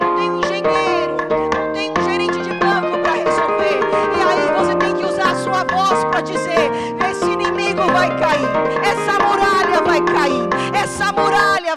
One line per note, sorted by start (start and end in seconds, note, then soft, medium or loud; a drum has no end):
0.00 0.15 F3 medium
0.00 0.69 F3 medium
0.00 0.92 C4 medium
0.00 0.71 D4 medium
0.00 0.86 F4 medium
0.00 1.14 G#4 medium
0.43 1.37 D5 medium
0.43 calabash thump medium
0.43 calabash click medium
0.64 1.14 D#2 medium
0.64 1.29 D#3 medium
0.64 calabash click soft
0.76 calabash click soft
0.87 2.38 F4 medium
0.97 calabash thump medium
1.19 calabash click medium
1.30 1.80 D#2 medium
1.30 2.00 D#3 medium
1.52 2.71 C5 medium
1.52 calabash thump medium
1.52 calabash click medium
1.96 2.45 F2 loud
1.96 2.60 F3 medium
1.96 calabash thump medium
1.96 calabash click medium
2.29 2.71 F5 medium
2.29 calabash click medium
2.40 2.60 G5 medium
2.51 3.41 G#5 medium
2.51 calabash thump soft
2.51 calabash click soft
2.61 3.32 F3 medium
2.61 2.78 F3 medium
2.61 3.55 G5 medium
2.61 calabash click medium
2.72 3.72 F5 medium
2.72 calabash click soft
2.83 3.04 D#5 medium
2.93 3.16 D5 medium
3.04 4.11 D#5 medium
3.04 calabash thump medium
3.04 calabash click medium
3.16 3.99 D5 medium
3.26 3.77 D#2 medium
3.26 3.91 D#3 medium
3.26 4.45 C5 medium
3.38 3.81 A#4 medium
3.38 calabash click medium
3.48 3.70 G#4 medium
3.59 3.98 G4 medium
3.59 calabash thump medium
3.70 3.92 G#4 medium
3.81 5.08 A#4 medium
3.81 calabash click medium
3.92 4.42 D#2 medium
3.92 4.64 D#3 medium
3.92 4.87 G#4 medium
4.03 4.80 G4 medium
4.14 5.65 F4 medium
4.14 calabash thump medium
4.25 4.47 D#4 medium
4.37 5.96 D4 medium
4.48 5.09 D#4 medium
4.58 4.92 F2 medium
4.58 5.95 F3 medium
4.58 calabash thump medium
4.80 6.22 G4 medium
4.80 calabash click medium
5.02 5.19 F2 medium
5.02 5.97 D5 medium
5.14 calabash thump medium
5.14 calabash click soft
5.24 5.58 C2 loud
5.24 7.05 C4 medium
5.24 calabash click medium
5.36 calabash click soft
5.47 6.35 C5 medium
5.68 5.85 F2 medium
5.68 calabash click medium
5.90 6.40 D#2 medium
5.90 7.27 D#3 medium
5.90 7.53 D#4 medium
6.12 calabash click medium
6.23 calabash thump soft
6.35 7.54 C5 medium
6.56 7.06 A#1 medium
6.56 8.49 A#3 medium
6.56 7.84 A#4 medium
6.56 calabash click medium
6.79 calabash thump medium
7.00 8.41 G4 medium
7.00 calabash click medium
7.22 7.56 F2 medium
7.22 8.59 F3 medium
7.22 calabash thump medium
7.45 calabash click medium
7.55 8.48 G5 medium
7.66 7.83 F2 medium
7.66 8.10 F5 medium
7.77 7.99 D#5 medium
7.77 calabash thump soft
7.77 calabash click soft
7.88 8.21 C2 medium
7.88 9.68 C4 medium
7.88 8.27 D5 medium
7.88 calabash click medium
7.99 8.21 D#5 medium
7.99 calabash click soft
8.10 9.10 F5 medium
8.21 9.28 D#5 medium
8.32 8.49 C2 medium
8.32 8.60 D5 medium
8.32 calabash thump medium
8.32 calabash click medium
8.43 8.65 C5 medium
8.54 9.04 D#2 medium
8.54 9.91 D#3 medium
8.54 8.86 A#4 medium
8.65 8.76 C5 medium
8.76 9.95 C5 medium
8.76 calabash click medium
8.86 10.13 A#4 medium
8.86 calabash thump soft
8.97 9.36 G#4 medium
9.08 9.30 G4 medium
9.19 9.70 A#1 medium
9.19 11.12 A#3 medium
9.19 9.64 F4 medium
9.19 calabash click medium
9.30 9.52 G4 medium
9.42 10.13 G#4 medium
9.42 calabash thump medium
9.53 10.07 G4 medium
9.64 11.16 F4 medium
9.64 calabash click medium
9.75 10.36 D#4 medium
9.85 10.19 F2 medium
9.85 11.22 F3 medium
9.85 calabash thump medium
10.07 11.48 G4 medium
10.07 calabash click medium
10.30 10.47 F2 medium
10.30 11.23 D5 medium
10.41 calabash click soft
10.51 10.85 C2 loud
10.51 11.59 C4 medium
10.51 calabash click medium
10.62 calabash click soft
10.74 11.59 C5 medium
10.95 11.12 F2 medium
10.95 calabash thump medium
11.17 11.59 D#2 medium
11.17 11.59 D#3 medium
11.17 11.59 D#4 medium
11.40 calabash click medium
11.50 calabash thump medium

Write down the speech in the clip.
não tem um engenheiro, não tem um gerente de banco para resolver. E aí você tem que usar a sua voz para dizer: esse inimigo vai cair, essa muralha vai cair, essa muralha